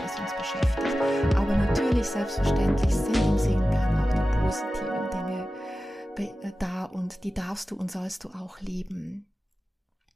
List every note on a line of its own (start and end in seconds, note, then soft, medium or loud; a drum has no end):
0.00 3.11 C#5 medium
0.00 3.13 C#5 medium
0.00 3.11 E5 medium
0.00 3.15 F#5 medium
0.00 3.11 G#5 medium
0.00 3.11 A#5 medium
0.00 3.15 A#5 medium
0.17 open hi-hat medium
0.40 closed hi-hat medium
0.63 kick loud
0.63 open hi-hat loud
0.77 0.95 C#4 medium
0.77 0.95 E4 medium
0.77 0.95 G#4 medium
0.77 0.95 A#4 medium
0.77 closed hi-hat medium
0.85 snare loud
0.85 closed hi-hat medium
1.00 1.65 C#4 medium
1.00 1.65 E4 medium
1.00 1.65 G#4 medium
1.00 1.65 A#4 loud
1.08 open hi-hat medium
1.23 1.30 D#2 medium
1.23 cross-stick soft
1.31 kick loud
1.31 closed hi-hat medium
1.54 1.66 G#1 medium
1.54 open hi-hat medium
1.69 1.75 G#1 medium
1.69 2.44 C#4 medium
1.69 2.44 E4 medium
1.69 2.44 G#4 medium
1.69 2.44 A#4 medium
1.77 snare loud
1.77 closed hi-hat medium
1.92 kick medium
2.00 open hi-hat medium
2.23 closed hi-hat medium
2.37 3.02 F#1 loud
2.46 2.90 C#4 medium
2.46 2.90 E4 medium
2.46 2.90 G#4 medium
2.46 2.90 A#4 medium
2.46 cross-stick soft
2.46 open hi-hat medium
2.61 closed hi-hat medium
2.69 snare loud
2.69 closed hi-hat medium
2.83 kick loud
2.92 3.13 B3 medium
2.92 3.13 D#4 medium
2.92 3.13 F#4 medium
2.92 3.13 A#4 medium
2.92 open hi-hat medium
3.06 cross-stick soft
3.14 4.48 G#1 medium
3.14 6.45 B3 medium
3.14 6.45 D#4 medium
3.14 6.45 F#4 medium
3.14 6.45 A#4 medium
3.14 6.45 C#5 medium
3.14 6.45 D#5 medium
3.14 6.45 F#5 medium
3.14 6.45 A#5 medium
3.14 snare loud
3.14 open hi-hat medium
3.23 6.53 F#5 medium
3.31 6.61 A#5 medium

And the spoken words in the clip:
was uns beschäftigt. Aber natürlich, selbstverständlich sind im Seelenplan auch die positiven Dinge äh, da und die darfst du und sollst du auch leben.